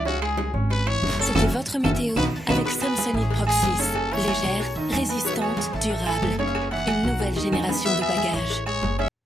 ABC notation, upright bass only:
X:1
M:4/4
L:1/8
Q:1/4=185
K:E
V:1 name="Upright bass" clef=bass
C,,3 G,,,3 F,,,2 | F,,, z2 F,,, z B,,, z B,,, | z3 A,,,3 F,,,2- | F,,,3 B,,,2 D,, E,,2- |
E,,3 A,,,3 F,,,2- | F,,,3 B,,,2 D,, E,,2- | E,,3 A,,,3 F,,,2 |]